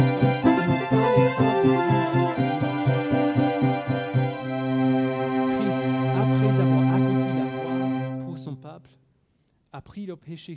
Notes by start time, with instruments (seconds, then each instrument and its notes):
Already playing: viola section D4, violin section B4 F5 G5
0.20 cello section C3, violin section B4 F5 G5
0.43 cello section C3, viola section E4, violin section C5 F5 A5
0.57 viola section F4
0.67 cello section C3, violin section C5 F5 A5
0.81 viola section G4
0.91 cello section C3, viola section A4, violin section C5 F5 A5
1.04 viola section B4
1.16 cello section C3, violin section C5 F5 A5
1.28 viola section C5
1.39 cello section C3, viola section A4, violin section C5 F5 A5
1.52 viola section G4
1.64 cello section C3, violin section C5 F5 A5
1.77 viola section F4
1.88 cello section C3, viola section E4, violin section C5 F5 A5
2.12 cello section C3, viola section F4, violin section C5 F5 A5
2.26 viola section E4
2.37 cello section C3, viola section D4, violin section B4 F5 G5
2.61 cello section C3, violin section B4 F5 G5
2.87 cello section C3, violin section B4 F5 G5
3.11 cello section C3, violin section B4 F5 G5
3.36 cello section C3, violin section B4 F5 G5
3.61 cello section C3, violin section B4 F5 G5
3.86 cello section C3, violin section B4 F5 G5
4.12 cello section C3, violin section B4 F5 G5
4.38 cello section C3, viola section C4, violin section C5 E5 G5